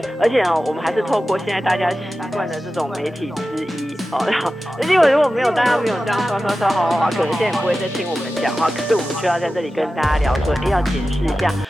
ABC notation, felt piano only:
X:1
M:4/4
L:1/8
Q:1/4=144
K:Gm
V:1 name="Felt piano"
c4 c4 | d3 e4- e | A4 A4 | B3 A4- A |
d4 d4 | d2 d2 z4 | z8 |]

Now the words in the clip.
而且哦，我们还是透过现在大家习惯的这种媒体之一哦。然后因为如果没有大家没有这样刷刷刷好好好可能现在也不会再听我们讲话。可是我们却要在这里跟大家聊说，哎，要检视一下